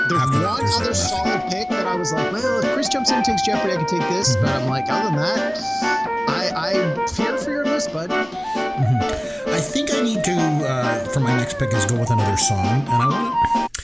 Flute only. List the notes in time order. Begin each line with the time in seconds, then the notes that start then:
Already playing: F#6
0.11 D6
0.43 D#6
0.58 A#4
0.80 C5
0.91 D5
1.04 F#5
1.26 G5
1.37 F#5
1.72 D5
1.84 A#4
1.96 A4
2.41 C5
2.63 D5
2.75 D#5
2.86 G5
3.09 A5
3.20 G5
3.55 D#5
3.66 C5
3.77 A#4
4.24 C5
4.47 D5
4.58 D#5
4.68 G5
4.90 A5
5.14 C5
5.37 D5
5.49 D#5
5.61 G5
5.84 A5
6.06 A#4
6.29 C5
6.39 D5
6.50 F#5
6.62 D5
6.84 C5
6.96 A#4
7.19 A#4
7.30 C5
7.41 D5
7.48 C5
7.56 D5
8.34 F#5
8.44 A5
8.56 G5
8.79 D#5 F#5
8.86 F#5
8.93 F#5
9.09 D#5
9.23 D5
9.39 C5
9.53 D#5
9.70 D5
10.14 D#5
10.25 G5
10.37 F#5
10.59 D#5
10.74 D#5
10.89 D5
11.05 C5
11.20 A#4
11.36 D5
11.51 C5
11.96 D#5
12.07 A#5
12.19 A5
12.41 G5
12.56 G5
12.88 A#5
12.99 D6
13.11 C6
13.33 A#5
13.49 A#5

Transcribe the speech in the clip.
There's After that, one there's, other nothing. solid pick that I was like, well, if Chris jumps in and takes Jeopardy, I could take this. Mm-hmm. But I'm like, other than that, I I fear for your list, bud. I think I need to uh, for my next pick is go with another song, and I want to.